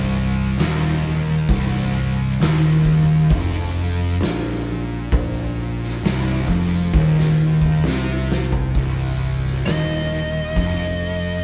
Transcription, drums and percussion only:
0.58 snare loud
0.58 open hi-hat medium
1.49 kick loud
1.49 open hi-hat medium
2.40 snare loud
2.40 open hi-hat medium
2.85 kick medium
3.30 kick loud
3.30 open hi-hat medium
4.21 snare loud
4.21 open hi-hat medium
5.12 kick loud
5.12 open hi-hat medium
5.83 snare soft
6.03 snare loud
6.03 open hi-hat medium
6.48 kick medium
6.93 kick loud
6.93 high tom medium
7.19 snare medium
7.62 kick medium
7.87 snare medium
8.32 snare loud
8.52 floor tom loud
8.75 kick loud
8.75 open hi-hat medium
9.46 snare soft
9.65 snare loud
9.65 open hi-hat medium
10.56 kick loud
10.56 open hi-hat medium

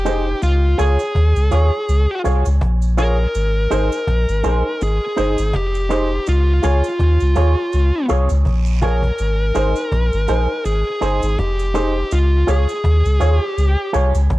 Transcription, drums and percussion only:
0.06 cabasa medium
0.42 cabasa medium
0.79 cabasa medium
0.99 cabasa medium
1.15 cajon bass loud
1.15 cajon slap loud
1.36 cabasa medium
1.51 cabasa medium
1.72 cajon slap soft
1.88 cajon slap soft
1.88 cabasa medium
2.24 cajon slap soft
2.24 cabasa medium
2.45 cajon slap soft
2.45 cabasa medium
2.61 cajon bass loud
2.61 cajon slap loud
2.82 cabasa medium
2.98 cabasa medium
3.34 cajon slap soft
3.34 cabasa medium
3.71 cabasa medium
3.92 cajon slap soft
3.92 cabasa medium
4.07 cajon bass loud
4.07 cajon slap loud
4.29 cabasa soft
4.44 cabasa medium
4.81 cabasa medium
5.17 cajon slap soft
5.17 cabasa medium
5.37 cajon slap soft
5.37 cabasa medium
5.53 cajon bass loud
5.53 cajon slap loud
5.75 cabasa medium
5.91 cabasa medium
6.26 cajon slap medium
6.26 cabasa medium
6.63 cabasa medium
6.84 cabasa medium
6.99 cajon bass loud
6.99 cajon slap loud
7.20 cabasa soft
7.36 cabasa medium
7.72 cajon slap soft
7.72 cabasa medium
8.08 cajon slap soft
8.08 cabasa medium
8.29 cabasa medium
8.45 cajon bass loud
8.45 cajon slap medium
8.45 long guiro medium
8.66 cabasa medium
8.82 cajon bass loud
8.82 cabasa medium
9.03 cajon bass loud
9.18 cajon slap medium
9.18 cabasa medium
9.55 cabasa medium
9.76 cabasa medium
9.92 cajon bass loud
9.92 cajon slap loud
10.12 cabasa medium
10.28 cabasa medium
10.65 cabasa medium
11.02 cabasa medium
11.22 cajon slap soft
11.22 cabasa medium
11.39 cajon bass loud
11.39 cajon slap loud
11.59 cabasa medium
11.75 cabasa medium
11.96 cajon slap soft
12.11 cajon slap medium
12.11 cabasa medium
12.48 cabasa medium
12.69 cajon slap soft
12.69 cabasa medium
12.84 cajon bass loud
12.84 cajon slap loud
13.05 cabasa medium
13.21 cabasa medium
13.41 cajon slap soft
13.57 cajon slap soft
13.57 cabasa medium
13.94 cabasa medium
14.15 cabasa medium
14.30 cajon bass loud
14.30 cajon slap loud

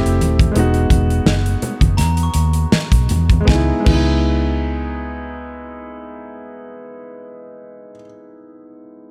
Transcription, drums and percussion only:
0.06 closed hi-hat medium
0.21 closed hi-hat medium
0.21 high conga medium
0.21 low conga medium
0.39 kick medium
0.39 closed hi-hat soft
0.39 high conga medium
0.56 closed hi-hat medium
0.56 muted conga soft
0.56 low conga medium
0.74 closed hi-hat soft
0.90 kick medium
0.90 closed hi-hat medium
0.90 muted conga soft
0.90 high conga soft
1.10 closed hi-hat medium
1.26 snare medium
1.26 muted conga soft
1.26 high conga medium
1.46 closed hi-hat soft
1.62 closed hi-hat medium
1.62 low conga medium
1.81 kick medium
1.81 closed hi-hat medium
1.81 high conga medium
1.98 snare soft
1.98 closed hi-hat medium
1.98 muted conga soft
2.17 closed hi-hat medium
2.34 closed hi-hat medium
2.34 muted conga soft
2.53 closed hi-hat soft
2.72 snare loud
2.72 high conga medium
2.92 kick medium
2.92 closed hi-hat medium
3.09 closed hi-hat medium
3.09 muted conga soft
3.09 high conga medium
3.09 low conga medium
3.30 kick medium
3.30 closed hi-hat soft
3.30 high conga medium
3.48 kick loud
3.48 snare medium
3.48 high conga medium
3.86 kick medium
3.86 crash medium
3.86 high conga medium

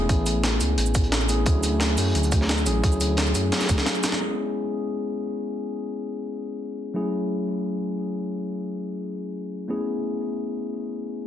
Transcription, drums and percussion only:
0.09 kick loud
0.09 closed hi-hat medium
0.26 closed hi-hat medium
0.26 shaker medium
0.44 snare loud
0.44 closed hi-hat medium
0.44 closed hi-hat loud
0.61 closed hi-hat medium
0.61 shaker medium
0.78 closed hi-hat medium
0.86 shaker soft
0.95 kick loud
0.95 closed hi-hat medium
0.95 shaker medium
1.04 closed hi-hat soft
1.12 snare loud
1.12 closed hi-hat medium
1.21 shaker soft
1.29 closed hi-hat medium
1.29 shaker medium
1.46 kick loud
1.46 closed hi-hat medium
1.63 closed hi-hat medium
1.63 shaker medium
1.80 snare loud
1.80 closed hi-hat medium
1.98 closed hi-hat loud
1.98 open hi-hat medium
1.98 shaker medium
2.15 closed hi-hat medium
2.24 closed hi-hat soft
2.24 shaker soft
2.32 kick loud
2.32 closed hi-hat medium
2.32 shaker medium
2.41 snare medium
2.49 snare loud
2.49 closed hi-hat medium
2.58 shaker soft
2.66 closed hi-hat medium
2.66 shaker medium
2.84 kick loud
2.84 closed hi-hat medium
2.92 shaker soft
3.01 closed hi-hat medium
3.01 shaker medium
3.17 snare loud
3.17 closed hi-hat medium
3.27 shaker soft
3.35 closed hi-hat medium
3.35 closed hi-hat loud
3.35 shaker medium
3.52 snare medium
3.52 closed hi-hat medium
3.56 snare medium
3.56 closed hi-hat medium
3.61 snare medium
3.61 closed hi-hat medium
3.61 shaker soft
3.65 snare loud
3.65 closed hi-hat medium
3.69 kick loud
3.69 closed hi-hat loud
3.69 closed hi-hat medium
3.69 shaker medium
3.78 snare medium
3.78 closed hi-hat soft
3.86 snare loud
3.86 snare medium
3.86 closed hi-hat medium
3.95 shaker soft
4.04 snare loud
4.04 snare medium
4.04 closed hi-hat medium
4.04 shaker medium
4.12 snare medium

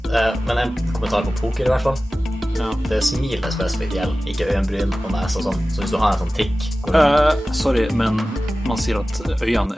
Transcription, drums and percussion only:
0.05 cabasa soft
0.18 clap medium
0.18 cabasa medium
0.35 cabasa soft
0.47 kick loud
0.47 cabasa soft
0.65 cabasa soft
0.78 cabasa medium
0.95 cabasa soft
1.07 clap medium
1.07 cabasa soft
1.24 cabasa soft
1.37 cabasa medium
1.54 cabasa soft
1.66 kick loud
1.66 cabasa soft
1.83 cabasa soft
1.96 cabasa medium
2.12 kick loud
2.12 cabasa soft
2.26 cabasa soft
2.43 cabasa soft
2.56 cabasa medium
2.72 cabasa soft
2.85 kick loud
2.85 cabasa soft
3.02 cabasa soft
3.14 kick medium
3.14 cabasa medium
3.31 cabasa soft
3.44 clap medium
3.44 cabasa soft
3.61 cabasa soft
3.74 cabasa medium
3.91 cabasa soft
4.03 kick loud
4.03 cabasa soft
4.21 cabasa soft
4.34 cabasa medium
4.50 kick loud
4.50 cabasa soft
4.64 cabasa soft
4.80 cabasa soft
4.93 clap medium
4.93 cabasa medium
5.10 cabasa soft
5.22 kick loud
5.22 cabasa soft
5.40 cabasa soft
5.53 cabasa medium
5.70 cabasa soft
5.82 clap medium
5.82 cabasa soft
5.99 cabasa soft
6.12 cabasa medium
6.29 cabasa soft
6.41 kick loud
6.41 cabasa soft
6.59 cabasa soft
6.71 cabasa medium
6.87 kick loud
6.87 cabasa soft
7.01 cabasa soft
7.18 cabasa soft
7.31 cabasa medium
7.47 cabasa soft
7.60 kick loud
7.60 cabasa soft
7.77 cabasa soft
7.89 kick medium
7.89 cabasa medium
8.07 cabasa soft
8.19 clap medium
8.19 cabasa soft
8.36 cabasa soft
8.49 cabasa medium
8.66 cabasa soft
8.78 kick loud
8.78 cabasa soft
8.95 cabasa soft
9.08 cabasa medium
9.25 kick loud
9.25 cabasa soft
9.38 cabasa soft
9.55 cabasa soft

